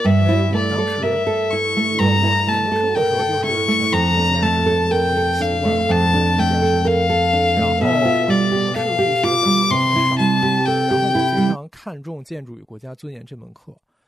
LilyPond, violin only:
\new Staff \with { instrumentName = "Violin" } { \time 4/4 \key d \minor \tempo 4 = 62 e''8 d''8 e''8 cis'''8 bes''8 a''8 g''8 cis'''8 | bes''8 a''8 g''8 f''8 a''8 g''8 f''4 | e''8 d''8 f''8 d'''8 c'''8 a''8 g''4 | }